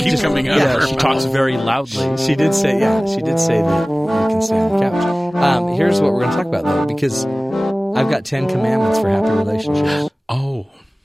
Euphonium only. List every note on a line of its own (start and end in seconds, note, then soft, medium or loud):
0.00 0.21 B3 medium
0.20 0.42 G3 medium
0.44 0.62 G3 medium
0.64 1.69 C3 medium
1.93 2.14 C3 medium
2.17 2.35 C3 medium
2.36 2.76 G3 medium
2.80 3.02 A3 loud
3.01 3.20 G3 medium
3.21 3.82 E3 loud
3.87 4.08 D3 medium
4.07 4.47 A3 loud
4.48 4.69 A3 loud
4.70 4.89 G3 loud
4.90 5.30 F3 medium
5.32 5.78 F3 medium
5.77 6.19 G3 loud
6.21 6.41 E3 medium
6.43 6.65 E3 medium
6.64 6.96 D3 medium
7.08 7.52 C3 medium
7.51 7.95 G3 medium
7.93 8.15 A3 medium
8.37 8.62 F#3 medium
8.60 9.04 A3 loud
9.02 9.23 G3 loud
9.22 9.43 A3 medium
9.45 9.63 A3 medium
9.64 10.08 D3 medium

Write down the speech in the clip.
keep just- coming out. yeah, of her She mouth. talks very loudly. She did say, yeah, she did say that you can stay on the couch. Um, here's what we're going to talk about, though, because I've got ten commandments for happy relationships, Oh,